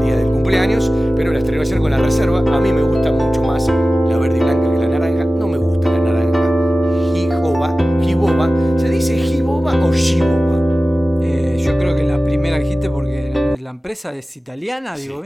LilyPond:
<<
  \new Staff \with { instrumentName = "Tine electric piano" } { \time 4/4 \key c \major \tempo 4 = 124 << { r1 | r2 <g' e''>8 <c'' a''>8 <b' g''>4 | r1 | r2. f''8 a''8 |
r1 | r1 | r1 | } \\ { <c' e' g' a' c''>8 r8 <c' e' g' a' b'>4~ <c' e' g' a' b'>16 r4. r16 | <c' e' g' a' c''>8 r8 <c' e' g' a' b' c''>4~ <c' e' g' a' b' c''>16 r4 r16 <c' e' f' a' c''>8~ | <c' e' f' a' c''>8 r8 <c' e' f' a' d''>4~ <c' e' f' a' d''>16 r4. r16 | <c' e' f' a' d''>8 r8 <c' e' f' a' d''>4~ <c' e' f' a' d''>16 r4. r16 |
<c' e' g' b' c''>8 r8 <c' e' g' b' c''>4~ <c' e' g' b' c''>16 r4. r16 | <c' e' g' b' c''>8 r8 <c' e' g' b' d''>4~ <c' e' g' b' d''>16 r4. r16 | <d' g' c'' d''>4~ <d' g' c'' d''>16 r2 r16 <d' g' c'' d''>8 | } >> }
  \new Staff \with { instrumentName = "Tine electric piano" } { \clef bass \time 4/4 \key c \major <a,, a,>2.~ <a,, a,>8 <a,, a,>8~ | <a,, a,>2.~ <a,, a,>8 f,8~ | f,2.~ f,8 f,8~ | f,2.~ f,8 r8 |
<e, e>1 | <e, e>1 | <c, c>1 | }
>>